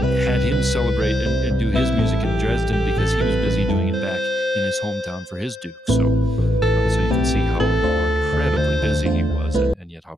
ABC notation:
X:1
M:4/4
L:1/8
Q:1/4=123
K:Am
V:1 name="Alto saxophone"
B2 B2 c2 z E- | E G2 G A B2 z | c6 z2 | z3 A2 G2 A- |
A3 c2 z3 |]
V:2 name="FM electric piano"
[G,CEB]4 z [G,CEB]2 [G,CEB] | [G,CEA]4 z [G,CEA]2 [G,CEA] | z8 | [A,CEB]4 z [A,CEB]2 [A,CEB] |
[A,DFc]4 z [A,DFc]2 [A,CEB] |]
V:3 name="FM electric piano" clef=bass
C,3 z4 z | A,,3 z4 z | z8 | A,,3 z4 z |
D,3 z4 C, |]
V:4 name="Tine electric piano" clef=bass
C,, C,, C,, C,, C,, C,, C,, B,,, | A,,, A,,, A,,, A,,, A,,, A,,, A,,, F,, | z8 | A,,,2 A,,, A,,, A,,, B,,, A,,, A,,, |
D,,2 D,, D,, D,, E,, D,, C,, |]